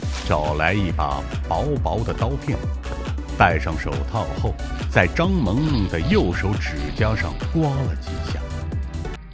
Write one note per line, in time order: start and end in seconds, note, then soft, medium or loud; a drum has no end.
0.02 0.10 D3 medium
0.02 0.10 B3 medium
0.02 0.10 C#4 medium
0.02 0.10 F#4 medium
0.02 0.29 B4 medium
0.02 0.29 D5 loud
0.02 kick loud
0.02 closed hi-hat medium
0.02 crash loud
0.02 downlifter medium
0.13 0.29 D3 medium
0.13 0.29 B3 medium
0.13 0.29 C#4 medium
0.13 0.29 F#4 medium
0.13 closed hi-hat soft
0.24 0.33 B1 loud
0.24 open hi-hat loud
0.35 0.44 F#1 medium
0.35 0.43 D3 medium
0.35 0.43 B3 medium
0.35 0.43 C#4 medium
0.35 0.43 F#4 medium
0.46 0.61 D3 medium
0.46 0.61 B3 medium
0.46 0.61 C#4 medium
0.46 0.61 F#4 medium
0.46 0.59 B4 medium
0.46 0.59 D5 loud
0.46 kick loud
0.46 clap loud
0.46 closed hi-hat medium
0.57 0.65 B1 medium
0.57 closed hi-hat soft
0.68 0.94 B4 medium
0.68 0.94 D5 loud
0.68 clap medium
0.68 open hi-hat loud
0.78 0.87 B1 medium
0.78 0.94 D3 medium
0.78 0.94 B3 medium
0.78 0.94 C#4 medium
0.78 0.94 F#4 medium
0.78 closed hi-hat soft
0.89 kick loud
0.89 closed hi-hat medium
1.00 1.08 D3 medium
1.00 1.08 B3 medium
1.00 1.08 C#4 medium
1.00 1.08 F#4 medium
1.00 closed hi-hat soft
1.11 1.20 B1 loud
1.11 1.26 D3 medium
1.11 1.26 B3 medium
1.11 1.26 C#4 medium
1.11 1.26 F#4 medium
1.11 1.31 C#5 medium
1.11 1.31 E5 medium
1.11 open hi-hat loud
1.22 1.31 B1 medium
1.22 closed hi-hat soft
1.33 kick loud
1.33 clap loud
1.33 closed hi-hat medium
1.44 1.51 D3 medium
1.44 1.51 B3 medium
1.44 1.51 C#4 medium
1.44 1.51 F#4 medium
1.44 1.64 B4 medium
1.44 1.64 D5 medium
1.44 closed hi-hat soft
1.54 1.63 B1 medium
1.54 1.70 D3 medium
1.54 1.70 B3 medium
1.54 1.70 C#4 medium
1.54 1.70 F#4 medium
1.54 open hi-hat loud
1.65 1.74 B1 medium
1.65 closed hi-hat soft
1.76 1.84 D3 medium
1.76 1.84 B3 medium
1.76 1.84 C#4 medium
1.76 1.84 F#4 medium
1.76 kick loud
1.76 closed hi-hat medium
1.87 2.02 D3 medium
1.87 2.02 B3 medium
1.87 2.02 C#4 medium
1.87 2.02 F#4 medium
1.87 closed hi-hat soft
1.98 2.07 B1 medium
1.98 open hi-hat loud
2.09 2.18 F#1 medium
2.09 2.16 D3 medium
2.09 2.16 B3 medium
2.09 2.17 C#4 medium
2.09 2.16 F#4 medium
2.09 2.22 F#4 medium
2.09 2.22 A4 medium
2.09 closed hi-hat soft
2.20 2.35 D3 medium
2.20 2.35 B3 medium
2.20 2.35 C#4 medium
2.20 2.35 F#4 medium
2.20 kick loud
2.20 clap loud
2.20 closed hi-hat medium
2.31 2.39 B1 medium
2.31 2.44 D4 medium
2.31 2.44 B4 loud
2.31 closed hi-hat soft
2.42 open hi-hat loud
2.52 2.61 B1 medium
2.52 2.67 D3 medium
2.52 2.68 B3 medium
2.52 2.68 C#4 medium
2.52 2.68 F#4 medium
2.52 2.72 B4 medium
2.52 2.72 D5 medium
2.52 closed hi-hat soft
2.63 kick loud
2.63 closed hi-hat medium
2.74 2.82 D3 medium
2.74 2.82 B3 medium
2.74 2.82 C#4 medium
2.74 2.82 F#4 medium
2.74 closed hi-hat soft
2.85 2.94 B1 loud
2.85 3.00 D3 medium
2.85 3.00 B3 medium
2.85 3.00 C#4 medium
2.85 3.00 F#4 medium
2.85 3.05 A4 medium
2.85 3.05 C#5 medium
2.85 clap medium
2.85 open hi-hat loud
2.96 3.04 B1 medium
2.96 closed hi-hat soft
3.07 kick loud
3.07 clap loud
3.07 closed hi-hat medium
3.18 3.25 D3 medium
3.18 3.25 B3 medium
3.18 3.25 C#4 medium
3.18 3.38 D4 medium
3.18 3.25 F#4 medium
3.18 3.38 B4 loud
3.18 closed hi-hat soft
3.28 3.37 B1 loud
3.28 3.44 D3 medium
3.28 3.44 B3 medium
3.28 3.44 C#4 medium
3.28 3.44 F#4 medium
3.28 open hi-hat loud
3.39 3.48 B1 medium
3.39 closed hi-hat soft
3.50 3.58 D3 medium
3.50 3.58 B3 medium
3.50 3.58 C#4 medium
3.50 3.58 F#4 medium
3.50 3.77 C#5 medium
3.50 3.77 E5 loud
3.50 kick loud
3.50 closed hi-hat medium
3.61 3.76 D3 medium
3.61 3.76 B3 medium
3.61 3.76 C#4 medium
3.61 3.76 F#4 medium
3.61 closed hi-hat soft
3.72 3.81 B1 loud
3.72 open hi-hat loud
3.83 3.91 F#1 medium
3.83 3.90 D3 medium
3.83 3.90 B3 medium
3.83 3.90 C#4 medium
3.83 3.90 F#4 medium
3.83 closed hi-hat soft
3.94 4.09 D3 medium
3.94 4.09 B3 medium
3.94 4.09 C#4 medium
3.94 4.09 F#4 medium
3.94 4.07 C#5 medium
3.94 4.07 E5 medium
3.94 kick loud
3.94 clap loud
3.94 closed hi-hat medium
4.05 4.13 B1 medium
4.05 closed hi-hat soft
4.15 4.42 C#5 medium
4.15 4.42 E5 loud
4.15 clap medium
4.15 open hi-hat loud
4.26 4.35 B1 medium
4.26 4.41 D3 medium
4.26 4.41 B3 medium
4.26 4.41 C#4 medium
4.26 4.41 F#4 medium
4.26 closed hi-hat soft
4.37 kick loud
4.37 closed hi-hat medium
4.48 4.56 D3 medium
4.48 4.56 B3 medium
4.48 4.56 C#4 medium
4.48 4.56 F#4 medium
4.48 closed hi-hat soft
4.59 4.68 B1 medium
4.59 4.74 D3 medium
4.59 4.74 B3 medium
4.59 4.74 C#4 medium
4.59 4.74 F#4 medium
4.59 4.79 D5 medium
4.59 4.79 F#5 loud
4.59 open hi-hat loud
4.70 4.78 B1 medium
4.70 closed hi-hat soft
4.81 kick loud
4.81 clap loud
4.81 closed hi-hat medium
4.91 4.99 D3 medium
4.91 4.99 B3 medium
4.91 4.99 C#4 medium
4.91 4.99 F#4 medium
4.91 5.12 C#5 medium
4.91 5.12 E5 loud
4.91 closed hi-hat soft
5.02 5.11 B1 loud
5.02 5.18 D3 medium
5.02 5.18 B3 medium
5.02 5.18 C#4 medium
5.02 5.18 F#4 medium
5.02 open hi-hat loud
5.13 5.22 B1 medium
5.13 closed hi-hat soft
5.24 5.32 D3 medium
5.24 5.32 B3 medium
5.24 5.32 C#4 medium
5.24 5.32 F#4 medium
5.24 kick loud
5.24 closed hi-hat medium
5.35 5.50 D3 medium
5.35 5.50 B3 medium
5.35 5.50 C#4 medium
5.35 5.50 F#4 medium
5.35 closed hi-hat soft
5.46 5.55 B1 medium
5.46 open hi-hat loud
5.57 5.65 F#1 medium
5.57 5.64 D3 medium
5.57 5.64 B3 medium
5.57 5.64 C#4 medium
5.57 5.70 D4 medium
5.57 5.64 F#4 medium
5.57 5.70 B4 medium
5.57 closed hi-hat soft
5.68 5.83 D3 medium
5.68 5.83 B3 medium
5.68 5.83 C#4 medium
5.68 5.83 F#4 medium
5.68 kick loud
5.68 clap loud
5.68 closed hi-hat medium
5.78 5.87 B1 medium
5.78 5.92 A4 medium
5.78 5.92 C#5 medium
5.78 closed hi-hat soft
5.89 open hi-hat loud
6.00 6.09 B1 medium
6.00 6.15 D3 medium
6.00 6.15 B3 medium
6.00 6.15 C#4 medium
6.00 6.15 F#4 medium
6.00 6.20 C#5 medium
6.00 6.20 E5 medium
6.00 closed hi-hat soft
6.11 kick loud
6.11 closed hi-hat medium
6.22 6.30 D3 medium
6.22 6.30 B3 medium
6.22 6.30 C#4 medium
6.22 6.30 F#4 medium
6.22 closed hi-hat soft
6.33 6.41 B1 loud
6.33 6.48 D3 medium
6.33 6.48 B3 medium
6.33 6.48 C#4 loud
6.33 6.48 F#4 medium
6.33 6.53 D5 medium
6.33 6.53 F#5 medium
6.33 kick medium
6.33 clap medium
6.33 open hi-hat loud
6.44 6.52 B1 medium
6.44 closed hi-hat soft
6.55 kick loud
6.55 clap loud
6.55 closed hi-hat medium
6.65 6.73 D3 medium
6.65 6.73 B3 medium
6.65 6.73 C#4 medium
6.65 6.73 F#4 medium
6.65 6.85 D5 medium
6.65 6.86 F#5 loud
6.65 closed hi-hat soft
6.76 6.85 B1 medium
6.76 6.92 D3 medium
6.76 6.92 B3 medium
6.76 6.92 C#4 medium
6.76 6.92 F#4 medium
6.76 open hi-hat loud
6.87 6.96 F#1 medium
6.87 closed hi-hat soft
6.98 7.06 D3 medium
6.98 7.06 B3 medium
6.98 7.06 E4 medium
6.98 7.06 G4 medium
6.98 7.25 B4 medium
6.98 7.25 D5 loud
6.98 kick loud
6.98 closed hi-hat medium
7.09 7.24 D3 medium
7.09 7.24 B3 medium
7.09 7.24 E4 medium
7.09 7.24 G4 medium
7.09 closed hi-hat soft
7.20 7.28 E2 medium
7.20 open hi-hat loud
7.30 7.39 E1 medium
7.30 7.38 D3 medium
7.30 7.38 B3 medium
7.30 7.38 E4 medium
7.30 7.38 G4 medium
7.30 closed hi-hat soft
7.41 7.57 D3 loud
7.41 7.57 B3 medium
7.41 7.57 E4 medium
7.41 7.57 G4 medium
7.41 7.55 B4 medium
7.41 7.55 D5 medium
7.41 kick loud
7.41 clap loud
7.41 closed hi-hat medium
7.52 7.61 E2 medium
7.52 closed hi-hat soft
7.63 7.90 B4 medium
7.63 7.90 D5 loud
7.63 clap medium
7.63 open hi-hat loud
7.74 7.83 E2 medium
7.74 7.89 D3 medium
7.74 7.89 B3 medium
7.74 7.89 E4 medium
7.74 7.89 G4 medium
7.74 closed hi-hat soft
7.85 kick loud
7.85 closed hi-hat medium
7.96 8.03 D3 medium
7.96 8.03 B3 medium
7.96 8.03 E4 medium
7.96 8.03 G4 medium
7.96 closed hi-hat soft
8.06 8.15 E2 loud
8.06 8.22 D3 medium
8.06 8.22 B3 medium
8.06 8.22 E4 medium
8.06 8.22 G4 medium
8.06 8.27 G4 medium
8.06 8.27 E5 medium
8.06 open hi-hat loud
8.18 8.26 E2 medium
8.29 kick loud
8.29 clap loud
8.29 closed hi-hat medium
8.39 8.47 D3 medium
8.39 8.47 B3 medium
8.39 8.47 E4 medium
8.39 8.47 G4 medium
8.39 8.59 B4 medium
8.39 8.59 D5 loud
8.39 closed hi-hat soft
8.50 8.59 E2 loud
8.50 8.65 D3 medium
8.50 8.65 B3 medium
8.50 8.65 E4 medium
8.50 8.65 G4 medium
8.50 open hi-hat loud
8.61 8.70 E2 medium
8.61 closed hi-hat soft
8.72 8.79 D3 medium
8.72 8.79 B3 medium
8.72 8.79 E4 medium
8.72 8.79 G4 medium
8.72 kick loud
8.72 closed hi-hat medium
8.83 8.98 D3 medium
8.83 8.98 B3 medium
8.83 8.98 E4 medium
8.83 8.98 G4 medium
8.83 closed hi-hat soft
8.94 9.02 E2 medium
8.94 open hi-hat loud
9.04 9.13 E1 medium
9.04 9.12 D3 medium
9.04 9.12 B3 medium
9.04 9.12 E4 medium
9.04 9.16 F#4 medium
9.04 9.12 G4 medium
9.04 9.16 A4 medium
9.04 closed hi-hat soft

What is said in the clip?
找来一把薄薄的刀片，戴上手套后，在张萌萌的右手指甲上刮了几下。